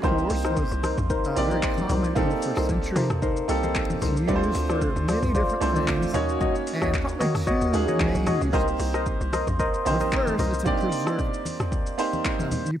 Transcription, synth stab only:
X:1
M:4/4
L:1/16
Q:"Swing 16ths" 1/4=113
K:Cdor
V:1 name="Synth stab"
[EBc] z2 [EBc] z2 [EBc] z [EBc]3 [EBc]3 [EBc]2 | [EBc] z2 [EBc] z2 [EBc] z [EBc]3 [EBc] z2 [EBc] z | [Fcd] z2 [Fcd] z2 [Fcd] z [Fcd]3 [Fcd]3 [_G_de]2 | [_G_de] z2 [Gde] z2 [Gde] z [Gde]3 [Gde] z2 [Gde] z |
[Bce] z2 [Bce] z2 [Bce] z [Bce]3 [Bce]3 [Bce]2 | z16 |]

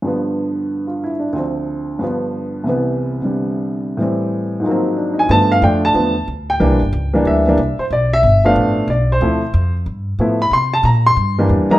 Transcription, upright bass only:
X:1
M:4/4
L:1/8
Q:"Swing" 1/4=183
K:Gmix
V:1 name="Upright bass" clef=bass
z8 | z8 | z8 | z8 |
G,,2 F,,2 E,,2 D,,2 | (3C,, _B,,, G,,, ^C,,2 D,,2 =C,, z | B,,,2 G,,,2 A,,,2 B,,,2 | D,,2 F,,2 G,,2 A,,2 |
C,2 _B,,2 G,,2 E,, z |]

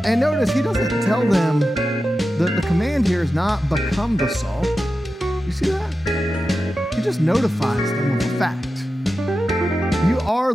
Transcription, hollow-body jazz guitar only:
X:1
M:4/4
L:1/16
Q:"Swing" 1/4=140
K:Gm
V:1 name="Hollow-body jazz guitar"
f2 e2 d2 c2 (3B2 c2 B2 A2 c2 | _d2 c2 B2 _A2 G6 z2 | z6 d2 c2 B2 _A2 G2 | _G2 z6 _A2 B2 c2 _d2 |
^d6 _A4 z6 | z4 z D G B A F E G A3 z |]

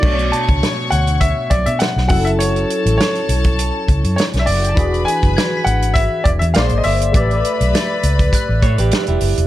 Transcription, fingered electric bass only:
X:1
M:4/4
L:1/16
Q:"Swing 16ths" 1/4=101
K:Bm
V:1 name="Fingered electric bass" clef=bass
B,,,2 z C,, z2 D,,3 z B,,, B,, z B,,, F,,,2- | F,,,2 z A,,, z2 B,,,3 z C,, F,, z B,,, F,,,2 | E,,,2 z F,,, z2 ^G,,,3 z E,,, E,, ^A,,, G,,, =G,,,2 | A,,,2 z B,,, z2 C,,2 z A,,, A,, A,,, z E,,, F,,, E,,, |]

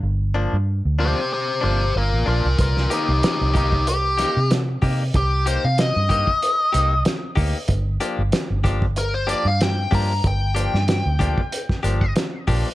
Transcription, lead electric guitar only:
X:1
M:4/4
L:1/16
Q:"Swing 16ths" 1/4=94
K:Gm
V:1 name="Lead electric guitar"
z6 [Gc]2 [Gc]2 [Gc]2 [FB]2 [FB]2 | [FB]2 [EG]2 [EG]2 [EG]2 G4 z4 | G2 c f e8 z4 | z8 B c d f g2 b2 |
g12 z4 |]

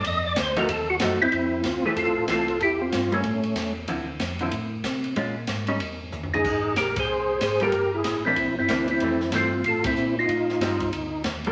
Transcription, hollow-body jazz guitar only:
X:1
M:4/4
L:1/8
Q:"Swing" 1/4=187
K:Fmix
V:1 name="Hollow-body jazz guitar"
z3 [F,A,E_G] z2 [F,A,EG] z | [K:F] z3 [E,A,C]3 [E,A,C] z | z3 [G,B,_D] z4 | [D,F,CE] z2 [D,F,CE] z4 |
[_A,_DF] z2 [G,D_E] z4 | z6 z [G,B,FA] | z3 [E,B,D] z2 [E,B,D] z | [E,A,C] z [E,A,C] z4 z |
z2 [G,C_E] z4 [G,B,FA] |]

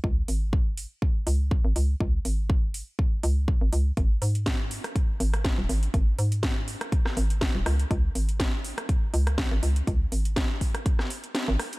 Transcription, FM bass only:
X:1
M:4/4
L:1/16
Q:"Swing 16ths" 1/4=122
K:C#dor
V:1 name="FM bass" clef=bass
C,,2 G,,,4- G,,, z3 C,,3 G,,, C,,2 | C,,2 G,,,4- G,,, z3 C,,3 G,,, C,,2 | G,,,2 G,,4- G,, z3 G,,,3 D,,, G,,,2 | G,,,2 G,,4- G,, z3 G,,,3 D,,, C,,2 |
C,,2 G,,,4- G,,, z3 C,,3 G,,, C,,2 | C,,2 G,,,4- G,,, z6 G,,, z2 |]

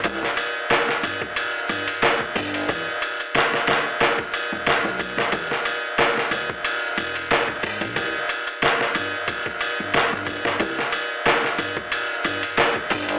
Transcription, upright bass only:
X:1
M:4/4
L:1/16
Q:"Swing 16ths" 1/4=91
K:Gmix
V:1 name="Upright bass" clef=bass
C,, z4 z G,,, z3 G,,, z3 G,,,2 | E,, z4 z D,, z4 E,,,2 B,,,2 E,,, | E,, z4 z D,, z3 E,,,4 ^G,, B,,, | C,, z4 z G,,, z4 G,,,2 G,,,2 G,,, |
C,, z4 z G,,, z3 G,,, z3 G,,,2 |]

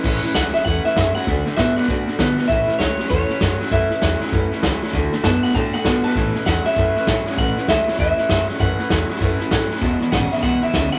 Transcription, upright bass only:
X:1
M:4/4
L:1/8
Q:"Swing" 1/4=196
K:A
V:1 name="Upright bass" clef=bass
A,,, z C,, z E,, z F,, z | D,, z A,, z B,, z D, z | A,,, z C,, z E,, z F,, z | F,, z E,, z F,, z C,, z |
D,, z F,, z A,, z B,, z | A,,, z E,, z F,, z A,, z | A,,, z C,, z E,, z F,, z | F,, z E,, z F,, z A,, z |
E,,, z G,,, z B,,, z D,, z |]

